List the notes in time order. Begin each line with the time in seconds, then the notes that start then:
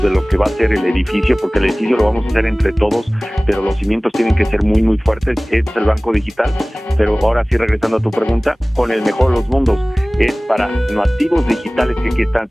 Already playing: F#4
0.15 A4, kick, closed hi-hat
0.31 A1, kick, closed hi-hat
0.46 B1 G#4, snare, closed hi-hat
0.62 B1
0.76 B3 F#4 A#4, closed hi-hat
0.94 B1
1.07 A1 A4, closed hi-hat
1.23 A1, kick, snare
1.38 closed hi-hat
1.54 G#1 B3 F#4 G#4 A#4, snare
1.68 snare, closed hi-hat
1.85 B3 F#4 A#4
1.99 B1 F#4, closed hi-hat
2.15 G#1 B3 F#4 A#4
2.29 A1 E4, closed hi-hat
2.60 kick, closed hi-hat
2.77 A2, kick
2.91 A2, snare, closed hi-hat
3.07 A2
3.21 G4 C#5 F#5, closed hi-hat
3.38 A1, kick
3.52 A1 G4 C#5 F#5, closed hi-hat
3.68 A1, snare
3.84 closed hi-hat
4.14 G4 C#5 G5, snare, closed hi-hat
4.30 E2 G4 C#5 F#5, kick
4.45 G1, closed hi-hat
4.61 G#1, kick
4.75 A1, kick, closed hi-hat
5.06 kick, closed hi-hat
5.21 B1, kick, closed hi-hat
5.37 C#2, snare, closed hi-hat
5.54 C#2
5.67 G4 C#5 F#5, closed hi-hat
5.84 C#2
5.97 B1, closed hi-hat
6.14 B1, kick, snare
6.30 closed hi-hat
6.44 A1 G4 C#5 F#5, snare
6.59 snare, closed hi-hat
6.75 G4 C#5 F#5, closed hi-hat
6.89 C#2, closed hi-hat
7.06 G#1 G4 C#5 F#5
7.21 A1, closed hi-hat
7.52 kick, closed hi-hat
7.69 A2, kick
7.83 A2, snare, closed hi-hat
7.98 A2
8.13 G4 C#5 F#5, closed hi-hat
8.29 A1, kick
8.43 A1, closed hi-hat
8.60 A1, snare
8.75 open hi-hat
8.90 G4 C#5 F#5
9.04 G4 C#5 G5, snare, closed hi-hat
9.21 E2 G4 C#5 F#5, kick, closed hi-hat
9.35 F#1, closed hi-hat
9.52 G1, kick
9.66 G#1 F#4, kick, closed hi-hat
9.97 G#4, kick, closed hi-hat
10.14 A1, kick
10.28 snare, closed hi-hat
10.57 B1 B3 F#4 A#4 B4, closed hi-hat
10.75 B1
10.89 B1, closed hi-hat
11.05 B1, kick, snare
11.20 closed hi-hat
11.35 A1 B3 F#4 A#4, snare
11.47 B4, snare, closed hi-hat
11.66 B3 F#4 A#4, closed hi-hat
11.78 G#1 A4, closed hi-hat
11.97 G#1 B3 F#4 A#4
12.11 A1, closed hi-hat